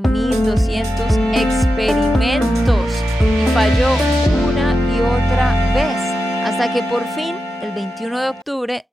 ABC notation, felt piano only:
X:1
M:4/4
L:1/8
Q:1/4=114
K:F
V:1 name="Felt piano"
C A,2 z A, C2 D | C B,2 z A, C2 D | [F,A,CF]8- | [F,A,CF]8 |]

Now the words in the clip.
1200 experimentos y falló una y otra vez, hasta que por fin, el 21 de octubre